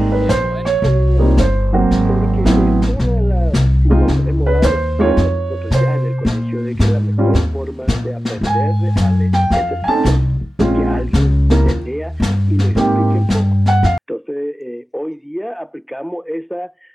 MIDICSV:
0, 0, Header, 1, 5, 480
1, 0, Start_track
1, 0, Key_signature, -4, "major"
1, 0, Tempo, 542005
1, 1698, Time_signature, 4, 2, 24, 8
1, 12380, End_track
2, 0, Start_track
2, 0, Title_t, "Grand piano"
2, 0, Program_c, 0, 0
2, 0, Note_on_c, 0, 44, 69
2, 0, Note_on_c, 0, 55, 61
2, 0, Note_on_c, 0, 58, 65
2, 0, Note_on_c, 0, 60, 64
2, 0, Note_on_c, 0, 63, 77
2, 104, Note_on_c, 0, 71, 73
2, 220, Note_off_c, 0, 44, 0
2, 220, Note_off_c, 0, 55, 0
2, 221, Note_off_c, 0, 58, 0
2, 222, Note_off_c, 0, 60, 0
2, 224, Note_off_c, 0, 63, 0
2, 253, Note_off_c, 0, 71, 0
2, 258, Note_on_c, 0, 72, 82
2, 570, Note_off_c, 0, 72, 0
2, 577, Note_on_c, 0, 73, 88
2, 1046, Note_on_c, 0, 55, 55
2, 1048, Note_on_c, 0, 60, 51
2, 1051, Note_on_c, 0, 58, 54
2, 1057, Note_on_c, 0, 63, 62
2, 1181, Note_off_c, 0, 73, 0
2, 1194, Note_off_c, 0, 55, 0
2, 1195, Note_off_c, 0, 60, 0
2, 1197, Note_off_c, 0, 58, 0
2, 1200, Note_off_c, 0, 63, 0
2, 1235, Note_on_c, 0, 72, 72
2, 1528, Note_on_c, 0, 54, 63
2, 1536, Note_on_c, 0, 60, 62
2, 1537, Note_on_c, 0, 58, 62
2, 1538, Note_on_c, 0, 66, 74
2, 1995, Note_off_c, 0, 72, 0
2, 2142, Note_off_c, 0, 54, 0
2, 2146, Note_off_c, 0, 58, 0
2, 2146, Note_off_c, 0, 60, 0
2, 2147, Note_off_c, 0, 66, 0
2, 2165, Note_on_c, 0, 54, 62
2, 2165, Note_on_c, 0, 59, 59
2, 2171, Note_on_c, 0, 60, 61
2, 2176, Note_on_c, 0, 64, 71
2, 2463, Note_off_c, 0, 54, 0
2, 2463, Note_off_c, 0, 59, 0
2, 2466, Note_off_c, 0, 60, 0
2, 2469, Note_off_c, 0, 64, 0
2, 3454, Note_on_c, 0, 56, 68
2, 3459, Note_on_c, 0, 60, 62
2, 3459, Note_on_c, 0, 63, 62
2, 3462, Note_on_c, 0, 65, 76
2, 3601, Note_off_c, 0, 56, 0
2, 3604, Note_off_c, 0, 60, 0
2, 3604, Note_off_c, 0, 63, 0
2, 3605, Note_off_c, 0, 65, 0
2, 3954, Note_on_c, 0, 71, 82
2, 4103, Note_off_c, 0, 71, 0
2, 4109, Note_on_c, 0, 72, 80
2, 4418, Note_on_c, 0, 56, 66
2, 4420, Note_off_c, 0, 72, 0
2, 4421, Note_on_c, 0, 63, 64
2, 4424, Note_on_c, 0, 60, 65
2, 4426, Note_on_c, 0, 65, 80
2, 4434, Note_on_c, 0, 73, 93
2, 4564, Note_off_c, 0, 56, 0
2, 4566, Note_off_c, 0, 63, 0
2, 4567, Note_off_c, 0, 60, 0
2, 4569, Note_off_c, 0, 65, 0
2, 5033, Note_off_c, 0, 73, 0
2, 5082, Note_on_c, 0, 72, 70
2, 5841, Note_off_c, 0, 72, 0
2, 6356, Note_on_c, 0, 55, 63
2, 6361, Note_on_c, 0, 61, 60
2, 6362, Note_on_c, 0, 60, 55
2, 6367, Note_on_c, 0, 65, 68
2, 6494, Note_off_c, 0, 55, 0
2, 6497, Note_off_c, 0, 60, 0
2, 6497, Note_off_c, 0, 61, 0
2, 6500, Note_off_c, 0, 65, 0
2, 7497, Note_on_c, 0, 80, 76
2, 8248, Note_off_c, 0, 80, 0
2, 8269, Note_on_c, 0, 79, 94
2, 8421, Note_off_c, 0, 79, 0
2, 8432, Note_on_c, 0, 77, 77
2, 8712, Note_on_c, 0, 80, 68
2, 8735, Note_off_c, 0, 80, 0
2, 8741, Note_off_c, 0, 77, 0
2, 8749, Note_on_c, 0, 57, 63
2, 8750, Note_on_c, 0, 60, 53
2, 8750, Note_on_c, 0, 81, 96
2, 8753, Note_on_c, 0, 61, 52
2, 8758, Note_on_c, 0, 63, 68
2, 8890, Note_off_c, 0, 57, 0
2, 8890, Note_off_c, 0, 60, 0
2, 8892, Note_off_c, 0, 61, 0
2, 8894, Note_off_c, 0, 63, 0
2, 8902, Note_off_c, 0, 81, 0
2, 9381, Note_on_c, 0, 56, 64
2, 9386, Note_on_c, 0, 60, 60
2, 9391, Note_on_c, 0, 61, 63
2, 9392, Note_on_c, 0, 65, 77
2, 9672, Note_off_c, 0, 56, 0
2, 9675, Note_off_c, 0, 60, 0
2, 9677, Note_off_c, 0, 61, 0
2, 9678, Note_off_c, 0, 65, 0
2, 10185, Note_on_c, 0, 58, 59
2, 10190, Note_on_c, 0, 61, 54
2, 10197, Note_on_c, 0, 64, 53
2, 10197, Note_on_c, 0, 70, 61
2, 10326, Note_off_c, 0, 58, 0
2, 10329, Note_off_c, 0, 61, 0
2, 10332, Note_off_c, 0, 64, 0
2, 10333, Note_off_c, 0, 70, 0
2, 11299, Note_on_c, 0, 60, 59
2, 11300, Note_on_c, 0, 58, 66
2, 11307, Note_on_c, 0, 63, 59
2, 11310, Note_on_c, 0, 67, 73
2, 11329, Note_on_c, 0, 79, 74
2, 11589, Note_off_c, 0, 60, 0
2, 11590, Note_off_c, 0, 58, 0
2, 11593, Note_off_c, 0, 63, 0
2, 11595, Note_off_c, 0, 67, 0
2, 12079, Note_off_c, 0, 79, 0
2, 12114, Note_on_c, 0, 78, 91
2, 12260, Note_off_c, 0, 78, 0
2, 12264, Note_on_c, 0, 77, 80
2, 12380, Note_off_c, 0, 77, 0
2, 12380, End_track
3, 0, Start_track
3, 0, Title_t, "Upright bass"
3, 0, Program_c, 1, 32
3, 0, Note_on_c, 1, 32, 76
3, 239, Note_off_c, 1, 32, 0
3, 256, Note_on_c, 1, 34, 78
3, 722, Note_off_c, 1, 34, 0
3, 727, Note_on_c, 1, 36, 77
3, 1198, Note_off_c, 1, 36, 0
3, 1215, Note_on_c, 1, 31, 86
3, 1683, Note_off_c, 1, 31, 0
3, 1689, Note_on_c, 1, 32, 74
3, 2160, Note_off_c, 1, 32, 0
3, 2172, Note_on_c, 1, 33, 84
3, 2642, Note_off_c, 1, 33, 0
3, 2652, Note_on_c, 1, 35, 83
3, 3123, Note_off_c, 1, 35, 0
3, 3130, Note_on_c, 1, 36, 86
3, 3602, Note_off_c, 1, 36, 0
3, 3611, Note_on_c, 1, 37, 76
3, 4083, Note_off_c, 1, 37, 0
3, 4095, Note_on_c, 1, 39, 90
3, 4566, Note_off_c, 1, 39, 0
3, 4577, Note_on_c, 1, 41, 77
3, 5047, Note_off_c, 1, 41, 0
3, 5053, Note_on_c, 1, 48, 81
3, 5525, Note_off_c, 1, 48, 0
3, 5533, Note_on_c, 1, 46, 81
3, 6005, Note_off_c, 1, 46, 0
3, 6016, Note_on_c, 1, 44, 81
3, 6487, Note_off_c, 1, 44, 0
3, 6496, Note_on_c, 1, 39, 77
3, 6967, Note_off_c, 1, 39, 0
3, 6975, Note_on_c, 1, 46, 86
3, 7446, Note_off_c, 1, 46, 0
3, 7451, Note_on_c, 1, 44, 74
3, 7923, Note_off_c, 1, 44, 0
3, 7933, Note_on_c, 1, 42, 81
3, 8404, Note_off_c, 1, 42, 0
3, 8416, Note_on_c, 1, 41, 80
3, 8720, Note_off_c, 1, 41, 0
3, 8896, Note_on_c, 1, 36, 89
3, 9199, Note_off_c, 1, 36, 0
3, 9378, Note_on_c, 1, 34, 74
3, 9846, Note_off_c, 1, 34, 0
3, 9858, Note_on_c, 1, 37, 89
3, 10321, Note_off_c, 1, 37, 0
3, 10326, Note_on_c, 1, 39, 81
3, 10798, Note_off_c, 1, 39, 0
3, 10803, Note_on_c, 1, 43, 87
3, 11276, Note_off_c, 1, 43, 0
3, 11292, Note_on_c, 1, 44, 77
3, 11760, Note_off_c, 1, 44, 0
3, 11767, Note_on_c, 1, 43, 85
3, 12237, Note_off_c, 1, 43, 0
3, 12247, Note_on_c, 1, 41, 87
3, 12380, Note_off_c, 1, 41, 0
3, 12380, End_track
4, 0, Start_track
4, 0, Title_t, "Muted upright bass strokes"
4, 8736, Note_on_c, 9, 29, 39
4, 8825, Note_off_c, 9, 29, 0
4, 9221, Note_on_c, 9, 29, 34
4, 9309, Note_off_c, 9, 29, 0
4, 12380, End_track
5, 0, Start_track
5, 0, Title_t, "Drums"
5, 258, Note_on_c, 9, 38, 57
5, 260, Note_on_c, 9, 44, 50
5, 346, Note_off_c, 9, 38, 0
5, 348, Note_off_c, 9, 44, 0
5, 585, Note_on_c, 9, 38, 37
5, 674, Note_off_c, 9, 38, 0
5, 742, Note_on_c, 9, 25, 44
5, 742, Note_on_c, 9, 38, 38
5, 831, Note_off_c, 9, 38, 0
5, 1217, Note_on_c, 9, 38, 58
5, 1218, Note_on_c, 9, 44, 54
5, 1305, Note_off_c, 9, 38, 0
5, 1307, Note_off_c, 9, 44, 0
5, 1695, Note_off_c, 9, 25, 0
5, 1695, Note_on_c, 9, 25, 42
5, 1695, Note_on_c, 9, 38, 40
5, 1784, Note_off_c, 9, 38, 0
5, 2177, Note_on_c, 9, 38, 62
5, 2179, Note_on_c, 9, 44, 49
5, 2266, Note_off_c, 9, 38, 0
5, 2267, Note_off_c, 9, 44, 0
5, 2497, Note_on_c, 9, 38, 39
5, 2586, Note_off_c, 9, 38, 0
5, 2653, Note_off_c, 9, 25, 0
5, 2653, Note_on_c, 9, 25, 42
5, 2653, Note_on_c, 9, 38, 40
5, 2741, Note_off_c, 9, 38, 0
5, 3136, Note_on_c, 9, 38, 59
5, 3138, Note_on_c, 9, 44, 57
5, 3225, Note_off_c, 9, 38, 0
5, 3226, Note_off_c, 9, 44, 0
5, 3615, Note_off_c, 9, 25, 0
5, 3615, Note_on_c, 9, 25, 50
5, 3615, Note_on_c, 9, 38, 42
5, 3704, Note_off_c, 9, 38, 0
5, 4094, Note_on_c, 9, 38, 59
5, 4095, Note_on_c, 9, 44, 53
5, 4182, Note_off_c, 9, 38, 0
5, 4184, Note_off_c, 9, 44, 0
5, 4579, Note_off_c, 9, 25, 0
5, 4579, Note_on_c, 9, 25, 40
5, 4579, Note_on_c, 9, 38, 38
5, 4667, Note_off_c, 9, 38, 0
5, 5061, Note_on_c, 9, 38, 59
5, 5063, Note_on_c, 9, 44, 58
5, 5150, Note_off_c, 9, 38, 0
5, 5151, Note_off_c, 9, 44, 0
5, 5546, Note_off_c, 9, 25, 0
5, 5546, Note_on_c, 9, 25, 45
5, 5546, Note_on_c, 9, 38, 42
5, 5635, Note_off_c, 9, 38, 0
5, 6024, Note_on_c, 9, 38, 59
5, 6025, Note_on_c, 9, 44, 56
5, 6112, Note_off_c, 9, 38, 0
5, 6114, Note_off_c, 9, 44, 0
5, 6506, Note_off_c, 9, 25, 0
5, 6506, Note_on_c, 9, 25, 43
5, 6506, Note_on_c, 9, 38, 42
5, 6595, Note_off_c, 9, 38, 0
5, 6983, Note_on_c, 9, 38, 60
5, 6985, Note_on_c, 9, 44, 57
5, 7071, Note_off_c, 9, 38, 0
5, 7073, Note_off_c, 9, 44, 0
5, 7307, Note_on_c, 9, 38, 36
5, 7396, Note_off_c, 9, 38, 0
5, 7469, Note_off_c, 9, 25, 0
5, 7469, Note_on_c, 9, 25, 42
5, 7469, Note_on_c, 9, 38, 44
5, 7557, Note_off_c, 9, 38, 0
5, 7941, Note_on_c, 9, 38, 61
5, 7943, Note_on_c, 9, 44, 52
5, 8030, Note_off_c, 9, 38, 0
5, 8031, Note_off_c, 9, 44, 0
5, 8263, Note_on_c, 9, 38, 39
5, 8352, Note_off_c, 9, 38, 0
5, 8426, Note_off_c, 9, 25, 0
5, 8426, Note_on_c, 9, 25, 41
5, 8426, Note_on_c, 9, 38, 41
5, 8514, Note_off_c, 9, 38, 0
5, 8904, Note_on_c, 9, 38, 65
5, 8905, Note_on_c, 9, 44, 58
5, 8992, Note_off_c, 9, 38, 0
5, 8994, Note_off_c, 9, 44, 0
5, 9381, Note_off_c, 9, 25, 0
5, 9381, Note_on_c, 9, 25, 51
5, 9381, Note_on_c, 9, 38, 43
5, 9469, Note_off_c, 9, 38, 0
5, 9865, Note_on_c, 9, 38, 65
5, 9867, Note_on_c, 9, 44, 56
5, 9953, Note_off_c, 9, 38, 0
5, 9955, Note_off_c, 9, 44, 0
5, 10185, Note_on_c, 9, 38, 41
5, 10273, Note_off_c, 9, 38, 0
5, 10345, Note_off_c, 9, 25, 0
5, 10345, Note_on_c, 9, 25, 50
5, 10345, Note_on_c, 9, 38, 42
5, 10434, Note_off_c, 9, 38, 0
5, 10824, Note_on_c, 9, 38, 61
5, 10826, Note_on_c, 9, 44, 56
5, 10913, Note_off_c, 9, 38, 0
5, 10914, Note_off_c, 9, 44, 0
5, 11148, Note_on_c, 9, 38, 41
5, 11236, Note_off_c, 9, 38, 0
5, 11306, Note_off_c, 9, 25, 0
5, 11306, Note_on_c, 9, 25, 50
5, 11306, Note_on_c, 9, 38, 44
5, 11394, Note_off_c, 9, 38, 0
5, 11778, Note_on_c, 9, 38, 64
5, 11780, Note_on_c, 9, 44, 57
5, 11867, Note_off_c, 9, 38, 0
5, 11868, Note_off_c, 9, 44, 0
5, 12097, Note_on_c, 9, 38, 42
5, 12185, Note_off_c, 9, 38, 0
5, 12256, Note_off_c, 9, 25, 0
5, 12256, Note_on_c, 9, 25, 50
5, 12256, Note_on_c, 9, 38, 45
5, 12345, Note_off_c, 9, 38, 0
5, 12380, Note_off_c, 9, 25, 0
5, 12380, End_track
0, 0, End_of_file